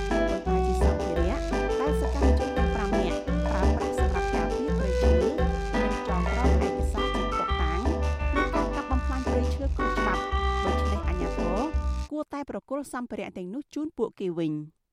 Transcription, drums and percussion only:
0.10 bombo rim medium
0.10 high conga medium
0.10 short guiro medium
0.28 short guiro medium
0.45 high conga soft
0.45 low conga medium
0.45 long guiro medium
0.81 bombo low medium
0.81 bombo rim medium
0.81 high conga medium
0.81 low conga medium
0.81 short guiro medium
1.00 short guiro medium
1.16 bombo low medium
1.16 cowbell loud
1.16 high conga soft
1.16 long guiro medium
1.52 bombo rim medium
1.52 high conga medium
1.52 short guiro medium
1.70 short guiro medium
1.86 cowbell medium
1.86 high conga soft
1.86 low conga medium
1.86 long guiro medium
2.05 bombo rim medium
2.22 bombo low medium
2.22 bombo rim medium
2.22 high conga medium
2.22 short guiro medium
2.40 short guiro medium
2.57 bombo low medium
2.57 cowbell loud
2.57 high conga soft
2.57 low conga medium
2.57 long guiro medium
2.92 bombo rim medium
2.92 high conga loud
2.92 short guiro medium
3.10 short guiro medium
3.28 cowbell medium
3.28 high conga soft
3.28 low conga medium
3.28 long guiro medium
3.46 bombo rim medium
3.62 bombo low medium
3.62 bombo rim medium
3.62 high conga medium
3.62 short guiro medium
3.80 short guiro medium
3.97 bombo low medium
3.97 cowbell loud
3.97 high conga soft
3.97 long guiro medium
4.33 bombo rim medium
4.33 high conga medium
4.33 short guiro medium
4.50 short guiro medium
4.68 cowbell medium
4.68 high conga soft
4.68 low conga medium
4.68 long guiro medium
5.03 bombo low medium
5.03 bombo rim medium
5.03 high conga medium
5.03 low timbale medium
5.03 short guiro medium
5.21 short guiro medium
5.38 bombo low medium
5.38 cowbell loud
5.38 high conga soft
5.38 low conga medium
5.38 long guiro medium
5.73 bombo rim medium
5.73 high conga medium
5.73 short guiro medium
5.91 short guiro medium
6.08 cowbell medium
6.08 high conga soft
6.08 low conga medium
6.08 long guiro medium
6.26 bombo rim medium
6.44 bombo low medium
6.44 bombo rim medium
6.44 high conga medium
6.44 low conga medium
6.44 low timbale medium
6.44 short guiro medium
6.62 short guiro medium
6.79 bombo low medium
6.79 high conga soft
6.79 long guiro medium
7.14 bombo rim medium
7.14 high conga medium
7.14 short guiro medium
7.31 short guiro medium
7.49 bombo low medium
7.49 high conga soft
7.49 long guiro medium
7.85 bombo low medium
7.85 bombo rim medium
7.85 high conga medium
7.85 short guiro medium
8.03 short guiro medium
8.21 bombo low medium
8.21 high conga soft
8.21 long guiro medium
8.56 bombo rim medium
8.56 high conga medium
8.56 short guiro medium
8.73 short guiro medium
8.91 bombo low medium
8.91 high conga soft
8.91 long guiro medium
9.26 bombo rim medium
9.26 high conga medium
9.26 short guiro medium
9.44 short guiro medium
9.62 bombo low medium
9.62 high conga soft
9.62 long guiro medium
9.97 bombo rim medium
9.97 high conga medium
9.97 short guiro medium
10.14 short guiro medium
10.32 bombo low medium
10.32 high conga soft
10.32 long guiro medium
10.67 bombo rim medium
10.67 high conga medium
10.67 short guiro medium
10.85 short guiro medium
11.03 bombo low medium
11.03 high conga soft
11.03 long guiro medium
11.38 bombo rim medium
11.38 high conga medium
11.38 short guiro medium
11.56 short guiro medium
11.74 bombo low medium
11.74 high conga soft
11.74 long guiro medium

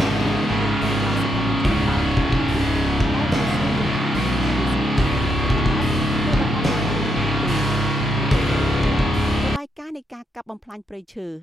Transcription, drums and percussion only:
0.82 open hi-hat medium
1.09 snare soft
1.65 kick loud
1.65 open hi-hat medium
2.17 kick medium
2.32 kick medium
2.48 open hi-hat medium
3.00 kick medium
3.32 snare loud
3.32 open hi-hat medium
4.15 open hi-hat medium
4.42 snare soft
4.97 kick loud
4.97 open hi-hat medium
5.50 kick medium
5.66 kick medium
5.81 open hi-hat medium
6.33 kick medium
6.64 snare loud
6.64 open hi-hat medium
7.48 open hi-hat medium
8.31 kick loud
8.31 open hi-hat medium
8.83 kick medium
8.99 kick medium
9.14 open hi-hat medium

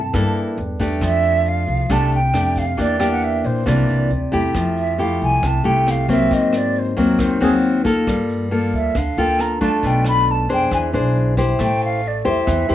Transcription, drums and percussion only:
0.14 kick medium
0.14 cross-stick medium
0.14 closed hi-hat medium
0.36 closed hi-hat soft
0.58 closed hi-hat soft
0.80 kick medium
0.80 closed hi-hat soft
1.01 kick medium
1.01 cross-stick medium
1.01 closed hi-hat medium
1.23 closed hi-hat soft
1.46 closed hi-hat soft
1.68 closed hi-hat soft
1.90 kick medium
1.90 cross-stick soft
1.90 closed hi-hat soft
2.12 closed hi-hat soft
2.34 cross-stick medium
2.34 closed hi-hat soft
2.56 kick soft
2.56 closed hi-hat soft
2.78 kick medium
2.78 closed hi-hat soft
3.00 cross-stick medium
3.00 closed hi-hat soft
3.22 closed hi-hat soft
3.45 closed hi-hat soft
3.67 kick medium
3.67 cross-stick medium
3.67 closed hi-hat medium
3.89 closed hi-hat soft
4.11 closed hi-hat soft
4.33 closed hi-hat soft
4.55 kick medium
4.55 cross-stick medium
4.55 closed hi-hat soft
4.77 closed hi-hat soft
4.99 closed hi-hat soft
5.21 closed hi-hat soft
5.43 kick medium
5.43 cross-stick medium
5.43 closed hi-hat soft
5.65 closed hi-hat soft
5.87 cross-stick medium
5.87 closed hi-hat soft
6.09 kick medium
6.09 closed hi-hat soft
6.31 kick medium
6.31 closed hi-hat soft
6.53 cross-stick medium
6.53 closed hi-hat soft
6.75 closed hi-hat soft
6.98 closed hi-hat soft
7.19 kick medium
7.19 cross-stick medium
7.19 closed hi-hat medium
7.41 closed hi-hat soft
7.63 closed hi-hat soft
7.85 kick medium
7.85 closed hi-hat soft
8.07 kick medium
8.07 cross-stick medium
8.07 closed hi-hat medium
8.29 closed hi-hat soft
8.52 closed hi-hat soft
8.74 closed hi-hat soft
8.95 kick soft
8.95 cross-stick medium
8.95 closed hi-hat medium
9.17 closed hi-hat soft
9.39 cross-stick medium
9.39 closed hi-hat soft
9.61 kick soft
9.61 closed hi-hat soft
9.83 kick soft
9.83 closed hi-hat soft
10.05 cross-stick medium
10.05 closed hi-hat soft
10.27 closed hi-hat soft
10.50 closed hi-hat soft
10.71 kick soft
10.71 cross-stick medium
10.71 closed hi-hat medium
10.93 closed hi-hat soft
11.15 closed hi-hat soft
11.37 kick soft
11.37 closed hi-hat soft
11.59 kick medium
11.59 cross-stick medium
11.59 closed hi-hat medium
11.81 closed hi-hat soft
12.03 closed hi-hat soft
12.25 closed hi-hat soft
12.47 kick medium
12.47 cross-stick medium
12.47 closed hi-hat soft
12.69 closed hi-hat soft

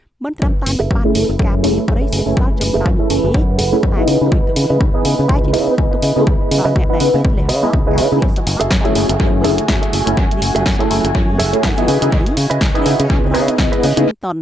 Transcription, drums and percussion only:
0.42 kick loud
0.66 open hi-hat loud
0.91 kick loud
1.15 open hi-hat medium
1.39 kick loud
1.64 open hi-hat loud
1.88 kick loud
2.13 open hi-hat medium
2.37 kick loud
2.61 open hi-hat loud
2.86 kick loud
3.10 open hi-hat medium
3.34 kick loud
3.59 open hi-hat loud
3.83 kick loud
4.08 open hi-hat medium
4.32 kick loud
4.56 open hi-hat loud
4.81 kick loud
5.05 open hi-hat medium
5.29 kick loud
5.54 open hi-hat loud
5.78 kick loud
6.02 open hi-hat loud
6.27 kick loud
6.51 open hi-hat loud
6.76 kick loud
7.00 open hi-hat medium
7.25 kick loud
7.49 open hi-hat loud
7.73 kick loud
7.98 open hi-hat medium
8.22 kick loud
8.36 closed hi-hat medium
8.47 open hi-hat loud
8.61 closed hi-hat medium
8.71 kick loud
8.71 snare loud
8.85 closed hi-hat soft
8.95 open hi-hat medium
9.09 closed hi-hat medium
9.20 kick loud
9.44 open hi-hat loud
9.58 closed hi-hat medium
9.68 kick loud
9.68 snare loud
9.83 closed hi-hat soft
9.93 open hi-hat medium
10.07 closed hi-hat medium
10.17 kick loud
10.31 closed hi-hat soft
10.42 open hi-hat loud
10.56 closed hi-hat medium
10.66 kick loud
10.66 snare loud
10.80 closed hi-hat soft
10.91 open hi-hat medium
11.05 closed hi-hat medium
11.15 kick loud
11.40 open hi-hat loud
11.53 closed hi-hat medium
11.63 kick loud
11.63 snare loud
11.78 closed hi-hat soft
11.88 open hi-hat medium
12.02 closed hi-hat medium
12.12 kick loud
12.26 closed hi-hat medium
12.37 open hi-hat loud
12.51 closed hi-hat medium
12.61 kick loud
12.61 snare loud
12.75 closed hi-hat soft
12.86 open hi-hat medium
13.00 closed hi-hat medium
13.10 kick loud
13.35 open hi-hat loud
13.48 closed hi-hat medium
13.58 kick loud
13.58 snare loud
13.73 closed hi-hat medium
13.83 open hi-hat medium
13.97 closed hi-hat medium

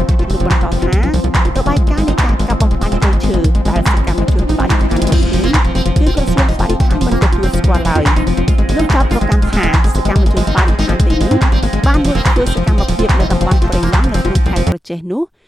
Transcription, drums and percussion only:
0.09 kick loud
0.09 closed hi-hat medium
0.19 closed hi-hat soft
0.30 open hi-hat loud
0.40 closed hi-hat soft
0.51 kick loud
0.51 clap loud
0.51 closed hi-hat medium
0.61 closed hi-hat soft
0.72 open hi-hat medium
0.82 closed hi-hat soft
0.93 kick loud
0.93 closed hi-hat loud
1.03 closed hi-hat soft
1.14 open hi-hat loud
1.24 closed hi-hat soft
1.35 kick loud
1.35 clap loud
1.35 closed hi-hat medium
1.45 closed hi-hat soft
1.56 open hi-hat medium
1.66 closed hi-hat soft
1.77 kick loud
1.77 closed hi-hat medium
1.87 closed hi-hat soft
1.98 open hi-hat loud
2.08 closed hi-hat soft
2.18 kick loud
2.18 clap loud
2.18 closed hi-hat medium
2.29 closed hi-hat soft
2.39 open hi-hat medium
2.50 closed hi-hat soft
2.60 kick loud
2.60 closed hi-hat loud
2.71 closed hi-hat soft
2.81 open hi-hat loud
2.92 closed hi-hat soft
3.02 kick loud
3.02 clap loud
3.02 closed hi-hat loud
3.13 closed hi-hat soft
3.23 open hi-hat medium
3.34 closed hi-hat soft
3.44 kick loud
3.44 closed hi-hat loud
3.55 closed hi-hat soft
3.65 open hi-hat loud
3.76 closed hi-hat soft
3.86 kick loud
3.86 clap loud
3.86 closed hi-hat loud
3.97 closed hi-hat soft
4.07 open hi-hat medium
4.18 closed hi-hat soft
4.28 kick loud
4.28 closed hi-hat loud
4.39 closed hi-hat soft
4.49 open hi-hat loud
4.60 closed hi-hat soft
4.70 kick loud
4.70 clap loud
4.70 closed hi-hat loud
4.81 closed hi-hat soft
4.91 closed hi-hat medium
4.96 closed hi-hat medium
5.02 closed hi-hat medium
5.07 closed hi-hat medium
5.12 kick loud
5.12 closed hi-hat loud
5.12 crash loud
5.23 closed hi-hat medium
5.33 open hi-hat loud
5.44 closed hi-hat medium
5.54 kick loud
5.54 clap loud
5.54 closed hi-hat loud
5.65 closed hi-hat medium
5.75 open hi-hat loud
5.86 closed hi-hat medium
5.96 kick loud
5.96 closed hi-hat loud
6.07 closed hi-hat medium
6.17 open hi-hat loud
6.28 closed hi-hat medium
6.38 kick loud
6.38 clap loud
6.38 closed hi-hat loud
6.49 closed hi-hat medium
6.59 open hi-hat medium
6.70 closed hi-hat medium
6.80 kick loud
6.80 closed hi-hat medium
6.91 closed hi-hat medium
7.01 open hi-hat loud
7.12 closed hi-hat medium
7.22 kick loud
7.22 clap loud
7.22 closed hi-hat medium
7.33 closed hi-hat medium
7.43 open hi-hat loud
7.54 closed hi-hat medium
7.64 kick loud
7.64 closed hi-hat loud
7.74 closed hi-hat medium
7.85 open hi-hat loud
7.95 closed hi-hat medium
8.06 kick loud
8.06 clap loud
8.06 closed hi-hat medium
8.16 closed hi-hat medium
8.27 open hi-hat loud
8.37 closed hi-hat medium
8.48 kick loud
8.48 closed hi-hat medium
8.58 closed hi-hat medium
8.69 open hi-hat loud
8.79 closed hi-hat medium
8.90 kick loud
8.90 clap loud
8.90 closed hi-hat medium
9.00 closed hi-hat medium
9.11 open hi-hat loud
9.21 closed hi-hat medium
9.32 kick loud
9.32 closed hi-hat medium
9.42 closed hi-hat medium
9.53 open hi-hat loud
9.63 closed hi-hat medium
9.74 kick loud
9.74 clap loud
9.74 closed hi-hat medium
9.84 closed hi-hat medium
9.95 open hi-hat loud
10.05 closed hi-hat medium
10.16 kick loud
10.16 closed hi-hat medium
10.26 closed hi-hat medium
10.37 open hi-hat loud
10.47 closed hi-hat medium
10.58 kick loud
10.58 clap loud
10.58 closed hi-hat medium
10.68 closed hi-hat soft
10.79 open hi-hat loud
10.89 closed hi-hat medium
11.00 kick loud
11.00 closed hi-hat medium
11.10 closed hi-hat medium
11.21 open hi-hat loud
11.31 closed hi-hat medium
11.42 kick loud
11.42 clap loud
11.42 closed hi-hat medium
11.52 closed hi-hat soft
11.63 open hi-hat loud
11.73 closed hi-hat medium
11.84 kick loud
11.84 closed hi-hat medium
11.84 ride medium
11.94 closed hi-hat soft
12.05 open hi-hat loud
12.05 ride medium
12.15 closed hi-hat soft
12.26 kick loud
12.26 clap loud
12.26 closed hi-hat medium
12.26 ride medium
12.36 closed hi-hat medium
12.47 open hi-hat medium
12.47 ride medium
12.57 closed hi-hat medium
12.67 kick loud
12.67 closed hi-hat medium
12.67 ride medium
12.78 closed hi-hat medium
12.88 open hi-hat loud
12.88 ride medium
12.99 closed hi-hat medium
13.09 kick loud
13.09 clap loud
13.09 closed hi-hat medium
13.09 ride medium
13.20 closed hi-hat medium
13.30 open hi-hat medium
13.30 ride medium
13.41 closed hi-hat medium
13.51 kick loud
13.51 closed hi-hat loud
13.51 ride medium
13.62 closed hi-hat medium
13.72 open hi-hat loud
13.72 ride medium
13.83 closed hi-hat medium
13.93 kick loud
13.93 clap loud
13.93 closed hi-hat medium
13.93 ride medium
14.04 closed hi-hat medium
14.14 open hi-hat medium
14.14 ride medium
14.25 closed hi-hat medium
14.35 kick loud
14.35 closed hi-hat loud
14.35 ride medium
14.46 closed hi-hat medium
14.56 open hi-hat loud
14.56 ride medium
14.67 closed hi-hat medium

